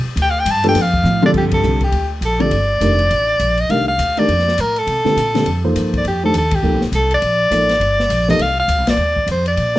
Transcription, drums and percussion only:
0.17 ride
0.46 hi-hat pedal, ride
0.64 ride
0.75 snare, ride
0.93 kick
1.05 hi-hat pedal, high tom
1.22 high tom
1.34 kick, crash
1.51 kick, ride
1.63 hi-hat pedal
1.81 kick, ride
1.92 ride
2.22 hi-hat pedal, ride
2.40 ride
2.51 ride
2.81 hi-hat pedal, ride
2.99 ride
3.11 ride
3.40 hi-hat pedal, ride
3.57 ride
3.70 ride
3.99 hi-hat pedal, ride
4.17 ride
4.29 ride
4.39 snare
4.48 snare
4.58 hi-hat pedal, ride
4.76 ride
4.87 ride
5.06 snare
5.17 hi-hat pedal, ride
5.35 snare, ride
5.46 ride
5.76 hi-hat pedal, ride
5.94 kick, ride
6.05 ride
6.34 hi-hat pedal, ride
6.51 kick, ride
6.81 snare
6.93 hi-hat pedal, ride
7.11 ride
7.22 ride
7.51 hi-hat pedal, ride
7.69 snare, ride
7.81 ride
8.00 snare
8.10 hi-hat pedal, ride
8.29 snare
8.39 ride
8.69 hi-hat pedal, ride
8.87 snare, ride
9.16 kick
9.28 hi-hat pedal, ride
9.46 ride
9.57 ride

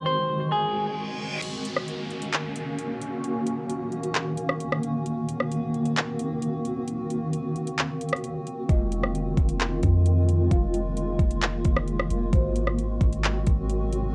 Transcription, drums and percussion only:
1.42 closed hi-hat, crash
1.65 closed hi-hat
1.76 cross-stick
1.88 closed hi-hat
2.10 closed hi-hat
2.22 closed hi-hat
2.33 clap, closed hi-hat
2.56 closed hi-hat
2.79 closed hi-hat
3.02 closed hi-hat
3.24 closed hi-hat
3.47 closed hi-hat
3.70 closed hi-hat
3.92 closed hi-hat
4.03 closed hi-hat
4.15 clap, closed hi-hat
4.37 closed hi-hat
4.49 cross-stick
4.60 closed hi-hat
4.72 cross-stick
4.83 closed hi-hat
5.06 closed hi-hat
5.29 closed hi-hat
5.40 cross-stick
5.51 closed hi-hat
5.74 closed hi-hat
5.85 closed hi-hat
5.97 clap, closed hi-hat
6.19 closed hi-hat
6.42 closed hi-hat
6.65 closed hi-hat
6.88 closed hi-hat
7.10 closed hi-hat
7.33 closed hi-hat
7.56 closed hi-hat
7.67 closed hi-hat
7.78 clap, closed hi-hat
8.01 closed hi-hat
8.09 closed hi-hat
8.13 cross-stick, closed hi-hat
8.24 closed hi-hat
8.47 closed hi-hat
8.69 kick, closed hi-hat
8.92 closed hi-hat
9.04 cross-stick
9.15 closed hi-hat
9.37 kick, closed hi-hat
9.49 closed hi-hat
9.60 clap, closed hi-hat
9.83 kick, closed hi-hat
10.06 closed hi-hat
10.29 closed hi-hat
10.51 kick, closed hi-hat
10.74 closed hi-hat
10.97 closed hi-hat
11.19 kick, closed hi-hat
11.31 closed hi-hat
11.42 clap, closed hi-hat
11.65 kick, closed hi-hat
11.76 cross-stick
11.88 closed hi-hat
11.99 cross-stick
12.10 closed hi-hat
12.33 kick, closed hi-hat
12.56 closed hi-hat
12.67 cross-stick
12.79 closed hi-hat
13.01 kick, closed hi-hat
13.13 closed hi-hat
13.24 clap, closed hi-hat
13.46 kick, closed hi-hat
13.69 closed hi-hat
13.92 closed hi-hat

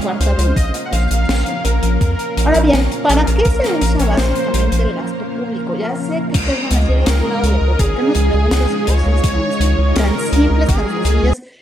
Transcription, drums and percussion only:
0.01 closed hi-hat
0.21 closed hi-hat
0.39 closed hi-hat
0.56 kick, closed hi-hat
0.74 closed hi-hat
0.93 closed hi-hat
1.11 closed hi-hat
1.29 snare, closed hi-hat
1.46 closed hi-hat
1.65 closed hi-hat
1.83 closed hi-hat
2.01 kick, closed hi-hat
2.19 closed hi-hat
2.37 closed hi-hat
2.54 closed hi-hat
2.73 snare, closed hi-hat
2.92 closed hi-hat
3.09 closed hi-hat
3.27 closed hi-hat
3.45 kick, closed hi-hat
3.64 snare, closed hi-hat
3.81 closed hi-hat
3.99 closed hi-hat
4.17 snare, closed hi-hat
4.35 closed hi-hat
4.54 closed hi-hat
4.72 closed hi-hat
6.34 kick, closed hi-hat, crash
6.71 closed hi-hat
7.06 snare, closed hi-hat
7.44 closed hi-hat
7.79 kick, closed hi-hat
8.15 closed hi-hat
8.51 snare, closed hi-hat
8.87 closed hi-hat
9.24 kick, closed hi-hat
9.61 closed hi-hat
9.96 snare, closed hi-hat
10.33 closed hi-hat
10.69 kick, closed hi-hat
11.05 closed hi-hat

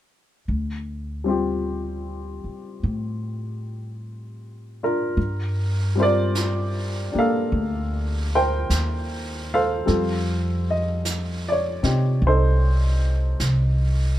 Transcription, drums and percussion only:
5.18 brush sweep
6.35 brush sweep, snare, hi-hat pedal
7.53 brush sweep
8.70 brush sweep, snare, hi-hat pedal
9.88 brush sweep, snare
11.05 brush sweep, snare, hi-hat pedal
11.83 snare
12.22 brush sweep
13.40 brush sweep, snare, hi-hat pedal

